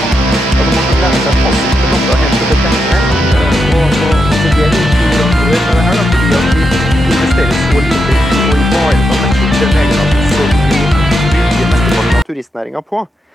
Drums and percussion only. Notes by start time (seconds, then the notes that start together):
0.12 kick, ride
0.32 snare
0.52 kick, ride
0.72 snare
0.92 kick, ride
1.13 snare
1.32 kick, ride
1.53 snare
1.72 kick, ride
1.93 snare
2.12 kick, ride
2.32 snare
2.52 kick, ride
2.72 snare
2.92 kick, snare
3.12 floor tom
3.32 kick, open hi-hat
3.52 snare
3.72 kick, open hi-hat
3.92 snare
4.12 kick, open hi-hat
4.32 snare
4.52 kick, open hi-hat
4.72 snare
4.92 kick, open hi-hat
5.12 snare
5.32 kick, open hi-hat
5.53 snare
5.73 kick, open hi-hat
5.92 snare
6.12 kick, open hi-hat
6.32 snare
6.52 kick, open hi-hat
6.71 snare
6.91 kick, open hi-hat
7.11 snare
7.31 kick, open hi-hat
7.51 snare
7.71 kick, open hi-hat
7.91 snare
8.11 kick, open hi-hat
8.32 snare
8.52 kick, open hi-hat
8.72 snare
8.92 kick, open hi-hat
9.12 snare
9.32 kick, snare
9.52 snare
9.71 kick, open hi-hat
9.91 snare
10.11 kick, open hi-hat
10.31 snare
10.51 kick, open hi-hat
10.71 snare
10.91 kick, open hi-hat
11.11 snare
11.31 kick, open hi-hat
11.51 snare
11.71 kick, open hi-hat
11.92 snare
12.12 kick, open hi-hat